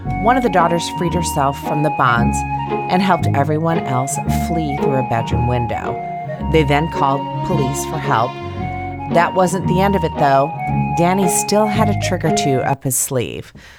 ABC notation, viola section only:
X:1
M:4/4
L:1/8
Q:1/4=114
K:F#
V:1 name="Viola section" clef=bass
z2 A,2 z2 B,2 | z2 G,2 z2 G,2 | z2 G,2 z2 F,2 | z2 F,2 z2 G,2 |
z2 A,2 z2 B,2 | z2 G,2 z2 G,2 |]